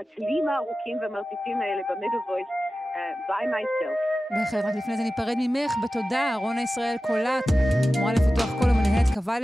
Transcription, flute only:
0.21 0.64 D#5 loud
0.67 0.88 F5 medium
0.89 1.11 D#5 medium
1.12 1.99 G5 medium
2.03 2.24 A#5 loud
2.26 2.47 G5 medium
2.48 2.70 F5 medium
2.71 3.35 G5 medium
3.39 3.61 D#5 medium
3.62 3.83 C5 medium
3.85 4.28 D#5 loud
4.30 4.52 F5 medium
4.53 4.74 D#5 medium
4.75 5.41 G5 medium
5.67 5.88 A#5 loud
5.89 6.11 G5 medium
6.12 6.33 F5 medium
6.35 6.99 G5 medium
7.03 7.24 D#5 medium
7.26 7.47 C5 medium
7.48 7.91 D#5 loud
7.94 8.15 F5 medium
8.17 8.38 D#5 medium
8.39 9.14 G5 loud

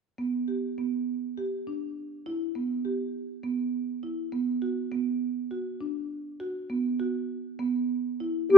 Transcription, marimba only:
0.18 0.45 B3 medium
0.48 0.75 G4 soft
0.78 1.31 B3 medium
1.38 1.64 G4 medium
1.67 2.19 D4 soft
2.26 2.52 E4 medium
2.55 2.82 B3 soft
2.85 3.37 G4 medium
3.43 3.96 B3 medium
4.03 4.29 E4 soft
4.32 4.58 B3 medium
4.62 4.88 F#4 medium
4.92 5.44 B3 medium
5.51 5.77 F#4 medium
5.81 6.33 D4 medium
6.40 6.66 F#4 medium
6.70 6.96 B3 medium
7.00 7.53 F#4 medium
7.59 8.13 B3 medium
8.20 8.47 E4 medium
8.50 8.58 B3 medium

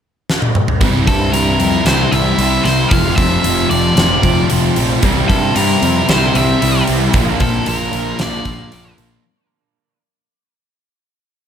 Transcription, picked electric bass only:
0.81 1.00 C2 medium
1.07 1.27 G2 medium
1.34 1.53 G2 medium
1.59 1.79 F2 medium
1.85 2.05 C2 medium
2.12 2.32 C2 medium
2.38 2.58 C2 medium
2.65 2.84 C2 medium
2.91 3.10 F1 medium
3.18 3.37 F1 medium
3.44 3.63 F1 medium
3.71 3.90 F1 medium
3.97 4.16 F1 medium
4.23 4.42 F1 medium
4.51 4.70 F1 medium
4.77 4.96 A#1 medium
5.03 5.22 C2 medium
5.29 5.48 G2 medium
5.56 5.75 G2 medium
5.82 6.01 F2 medium
6.09 6.28 C2 medium
6.35 6.54 C2 medium
6.63 6.81 C2 medium
6.89 7.07 C2 medium
7.14 7.33 A#1 medium
7.40 7.59 A#1 medium
7.67 7.86 A#1 medium
7.94 8.12 A#1 medium
8.20 8.39 A#1 medium
8.46 8.64 A#1 medium
8.73 8.91 A#1 medium
8.98 9.17 A#1 medium

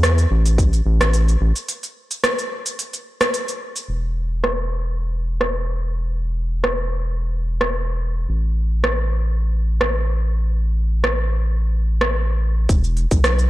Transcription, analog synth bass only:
0.00 0.26 E2 loud
0.31 0.81 A1 medium
0.86 1.36 A1 loud
1.41 1.52 A1 medium
3.88 8.26 E1 medium
8.29 12.67 A1 medium
12.69 13.06 E1 medium
13.11 13.47 B1 loud

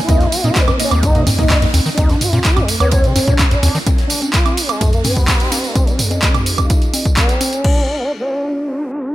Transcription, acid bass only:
0.09 0.22 D#2 medium
0.21 0.27 F#2 medium
0.44 0.51 A#2 medium
0.68 0.72 F#2 medium
0.91 1.16 D#2 medium
1.15 1.25 C#3 loud
1.27 1.31 F#2 medium
1.39 1.45 A#2 medium
1.50 1.54 D#2 medium
1.62 1.66 F#2 medium
1.74 1.80 D#2 loud
1.86 1.90 D#3 medium
1.98 2.11 D#2 medium
2.09 2.16 F#2 medium
2.33 2.40 A#2 medium
2.57 2.61 F#2 medium
2.80 3.05 D#2 medium
3.04 3.14 C#3 loud
3.16 3.20 F#2 medium
3.28 3.34 A#2 medium
3.39 3.43 D#2 medium
3.51 3.55 F#2 medium
3.63 3.70 D#2 loud
3.75 3.79 D#3 medium

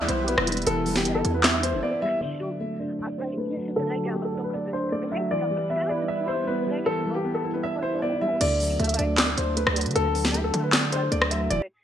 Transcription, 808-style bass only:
0.09 0.36 B1 loud
0.38 0.65 E1 loud
0.67 1.07 E1 loud
1.05 1.24 G1 loud
1.25 1.75 E2 loud
1.73 1.82 F#1 loud
8.41 8.78 D2 loud
8.80 8.98 D2 loud
8.99 9.36 D2 loud
9.38 9.65 D2 loud
9.67 9.87 D2 loud
9.86 9.95 D3 loud
9.96 10.51 D2 loud
10.54 11.09 D3 loud
11.12 11.49 D2 loud
11.50 11.62 E1 loud

